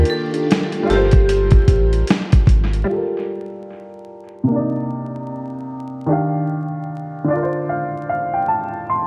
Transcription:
Already playing: D#3 A#3 D4 F4 G4 A#4
0.05 closed hi-hat
0.10 A4
0.34 closed hi-hat
0.51 snare, closed hi-hat
0.72 closed hi-hat
0.83 G3 F4
0.88 G1 G3 G4 A4 A#4, snare, closed hi-hat
0.95 C5
1.11 kick, closed hi-hat
1.29 closed hi-hat
1.51 kick, closed hi-hat
1.68 A1, kick, closed hi-hat
1.93 closed hi-hat
2.07 snare, closed hi-hat
2.32 kick, closed hi-hat
2.47 G#1, kick, closed hi-hat
2.73 closed hi-hat
2.84 G3 F4
2.92 A4
2.96 A#4
4.44 C3
4.48 A#3
4.52 D4
4.56 D#4 D5
6.06 D#3 D4
6.11 G4 F5
7.24 D3 D4
7.30 F4 D5
7.36 A#4
7.43 C5
7.69 F5
8.09 F5
8.34 G5
8.48 A5
8.90 C6

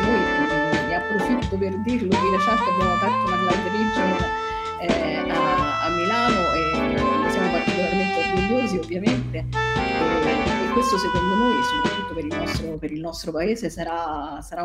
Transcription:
Already playing: A4
0.03 D2 F#3 C4 D4 E4, kick, closed hi-hat
0.49 D5, muted upright bass stroke, snare, closed hi-hat
0.72 E2, snare, closed hi-hat
1.19 F#3 C4 D4 E4 A4, muted upright bass stroke, closed hi-hat
1.42 F#2, kick, closed hi-hat
1.89 snare, closed hi-hat
2.12 G2 C5, snare, closed hi-hat
2.38 D5
2.57 C5, closed hi-hat
2.80 A2 D5, kick, snare, closed hi-hat
3.06 C5
3.27 D5, snare, closed hi-hat
3.50 F#2 A4, snare, closed hi-hat
3.96 F#3 C4 D4 E4, closed hi-hat
4.19 E2, kick, closed hi-hat
4.65 closed hi-hat
4.88 D2 F#3 C4 D4 F#4, snare, closed hi-hat
5.35 C5, closed hi-hat
5.58 A1, kick, closed hi-hat
5.62 E5
6.05 closed hi-hat
6.28 C#2, snare, closed hi-hat
6.73 A3 B3 C#4 G4, closed hi-hat
6.98 F#1 C5, kick, snare, closed hi-hat
7.23 A4
7.44 G4, muted upright bass stroke, closed hi-hat
7.66 G1, snare, closed hi-hat
8.13 closed hi-hat
8.37 A1, kick, closed hi-hat
8.83 closed hi-hat
9.06 B1, snare, closed hi-hat
9.53 A4, closed hi-hat
9.75 C#2 G#3 A#3 C4 F#4 G4, kick, snare, closed hi-hat
10.03 A4
10.21 A3 B3 C#4 G4, closed hi-hat
10.26 C4 E4 G4
10.46 D2 A4, kick, snare, closed hi-hat
10.72 C5
10.92 B4, closed hi-hat
11.15 E2, kick, snare, closed hi-hat
11.62 snare, closed hi-hat
11.84 F#2, snare, closed hi-hat
12.30 G#3 D4 E4 F#4, closed hi-hat
12.54 G#2, kick, closed hi-hat

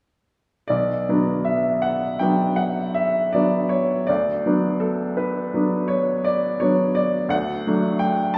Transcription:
0.68 B1 D5
1.09 F#3 B3 D4
1.45 E5
1.82 F#5
2.19 F#3 B3 D4 G5
2.56 F#5
2.94 E5
3.33 F#3 B3 D4 D5
3.69 C#5
4.07 D2 D5
4.46 F#3 B3 D4
4.80 A4
5.17 B4
5.54 F#3 B3 D4
5.88 C#5
6.24 D5
6.60 F#3 B3 D4 C#5
6.95 D5
7.29 D2 F#5
7.67 F#3 A3 D4
7.99 G5
8.34 A5

